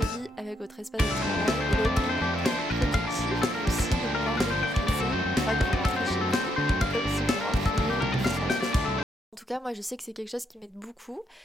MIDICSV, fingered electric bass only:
0, 0, Header, 1, 2, 480
1, 0, Start_track
1, 0, Key_signature, -2, "minor"
1, 0, Tempo, 484262
1, 993, Time_signature, 4, 2, 24, 8
1, 8951, End_track
2, 0, Start_track
2, 0, Title_t, "Fingered electric bass"
2, 0, Program_c, 0, 33
2, 984, Note_on_c, 0, 38, 97
2, 1097, Note_off_c, 0, 38, 0
2, 1107, Note_on_c, 0, 36, 83
2, 1218, Note_off_c, 0, 36, 0
2, 1233, Note_on_c, 0, 43, 91
2, 1342, Note_off_c, 0, 43, 0
2, 1348, Note_on_c, 0, 41, 89
2, 1459, Note_off_c, 0, 41, 0
2, 1465, Note_on_c, 0, 38, 92
2, 1708, Note_off_c, 0, 38, 0
2, 1708, Note_on_c, 0, 41, 85
2, 2152, Note_off_c, 0, 41, 0
2, 2190, Note_on_c, 0, 41, 94
2, 2409, Note_off_c, 0, 41, 0
2, 2677, Note_on_c, 0, 34, 96
2, 2785, Note_off_c, 0, 34, 0
2, 2789, Note_on_c, 0, 38, 81
2, 2901, Note_off_c, 0, 38, 0
2, 2910, Note_on_c, 0, 34, 93
2, 3021, Note_off_c, 0, 34, 0
2, 3156, Note_on_c, 0, 34, 105
2, 3373, Note_off_c, 0, 34, 0
2, 3634, Note_on_c, 0, 34, 86
2, 3743, Note_off_c, 0, 34, 0
2, 3871, Note_on_c, 0, 41, 117
2, 3979, Note_off_c, 0, 41, 0
2, 3985, Note_on_c, 0, 38, 78
2, 4314, Note_off_c, 0, 38, 0
2, 4352, Note_on_c, 0, 31, 105
2, 4570, Note_off_c, 0, 31, 0
2, 4835, Note_on_c, 0, 38, 97
2, 4943, Note_off_c, 0, 38, 0
2, 4958, Note_on_c, 0, 36, 86
2, 5065, Note_off_c, 0, 36, 0
2, 5087, Note_on_c, 0, 42, 100
2, 5190, Note_off_c, 0, 42, 0
2, 5202, Note_on_c, 0, 42, 84
2, 5307, Note_off_c, 0, 42, 0
2, 5318, Note_on_c, 0, 38, 102
2, 5554, Note_off_c, 0, 38, 0
2, 5554, Note_on_c, 0, 42, 89
2, 5994, Note_off_c, 0, 42, 0
2, 6045, Note_on_c, 0, 42, 91
2, 6256, Note_off_c, 0, 42, 0
2, 6516, Note_on_c, 0, 50, 94
2, 6623, Note_off_c, 0, 50, 0
2, 6635, Note_on_c, 0, 42, 87
2, 6740, Note_off_c, 0, 42, 0
2, 6746, Note_on_c, 0, 31, 94
2, 6857, Note_off_c, 0, 31, 0
2, 6986, Note_on_c, 0, 31, 102
2, 7205, Note_off_c, 0, 31, 0
2, 7463, Note_on_c, 0, 31, 88
2, 7575, Note_off_c, 0, 31, 0
2, 7699, Note_on_c, 0, 38, 106
2, 7813, Note_off_c, 0, 38, 0
2, 7818, Note_on_c, 0, 36, 81
2, 8148, Note_off_c, 0, 36, 0
2, 8171, Note_on_c, 0, 29, 98
2, 8396, Note_off_c, 0, 29, 0
2, 8666, Note_on_c, 0, 38, 90
2, 8775, Note_off_c, 0, 38, 0
2, 8794, Note_on_c, 0, 36, 82
2, 8900, Note_off_c, 0, 36, 0
2, 8915, Note_on_c, 0, 43, 90
2, 8951, Note_off_c, 0, 43, 0
2, 8951, End_track
0, 0, End_of_file